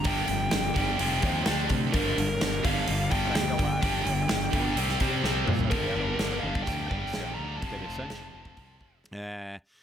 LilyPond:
<<
  \new Staff \with { instrumentName = "Lead electric guitar" } { \time 4/4 \key g \minor \tempo 4 = 127 g''2.~ g''8 r8 | bes'4. f''4 g''8 g''4~ | g''2. r4 | bes'4. f''8 g''8 g''4 bes''8 |
a''2. r4 | }
  \new Staff \with { instrumentName = "Distorted electric guitar" } { \clef bass \time 4/4 \key g \minor <g, d g>8 <g, d>8 <g, d>8 <g, d g>8 <f, c f>8 <f, c f>8 <d a d'>8 <d a>8 | <g, d g>8 <g, d>8 <g, d>8 <g, d g>8 <g, d>8 <g, d g>8 <g, d>8 <g, d>8 | <g, d g>8 <g, d>8 <g, d>8 <g, d g>8 <c g c'>8 <c g c'>8 <c g c'>8 <c g>8 | <g, d g>8 <g, d g>8 <g, d g>8 <g, d g>8 <g, d g>8 <g, d g>8 <g, d g>8 <g, d g>8 |
<f, c f>8 <f, c f>8 <f, c f>8 <f, c f>8 <f, c f>8 <f, c f>8 <f, c f>8 <f, c f>8 | }
  \new Staff \with { instrumentName = "Distorted electric guitar" } { \clef bass \time 4/4 \key g \minor <g, d g>8 <g, d>8 <g, d>8 <g, d g>8 <f, c f>8 <f, c f>8 <d a d'>8 <d a>8 | <g, d g>8 <g, d>8 <g, d>8 <g, d g>8 <g, d>8 <g, d g>8 <g, d>8 <g, d>8 | <g, d g>8 <g, d>8 <g, d>8 <g, d g>8 <c g c'>8 <c g c'>8 <c g c'>8 <c g>8 | <g, d g>8 <g, d g>8 <g, d g>8 <g, d g>8 <g, d g>8 <g, d g>8 <g, d g>8 <g, d g>8 |
<f, c f>8 <f, c f>8 <f, c f>8 <f, c f>8 <f, c f>8 <f, c f>8 <f, c f>8 <f, c f>8 | }
  \new Staff \with { instrumentName = "Overdriven electric guitar" } { \clef bass \time 4/4 \key g \minor <g, d g>2 <f, c f>4 <d a d'>4 | <g, d g>2 <g, d g>2 | <g, d g>2 <c g c'>4 <c g c'>4 | r1 |
r1 | }
  \new Staff \with { instrumentName = "Fingered electric bass" } { \clef bass \time 4/4 \key g \minor g,,8 g,,8 g,,8 g,,8 f,,8 ees,8 d,8 c8 | g,,8 g,,8 g,,8 g,,8 g,,8 g,,8 d,8 g,,8 | g,,8 g,,8 g,,8 g,,8 c,8 c8 c,8 bes,8 | g,,8 g,,8 g,,8 g,,8 d,8 g,,8 bes,,8 d,8 |
f,,8 f,,8 f,,8 f,,8 c,8 f,,8 a,,8 c,8 | }
  \new DrumStaff \with { instrumentName = "Drums" } \drummode { \time 4/4 <hho bd>8 hho8 <hho sn>8 <hho bd>8 hho8 <hho bd>8 <hho sn>8 <hho bd>8 | <hho bd>8 hho8 <hho sn>8 <hho bd>8 hho8 <hho bd>8 <hho sn>8 <hho bd>8 | <hho bd>8 hho8 <hho sn>8 <hho bd>8 hho16 sn16 <hho bd>8 sn8 toml16 tomfh16 | <hho bd>4 <hho sn>8. bd16 <hho bd>8 bd8 <hho sn>4 |
<hho bd>4 <hho sn>8. bd16 <hho bd>8 bd8 <hho sn>4 | }
>>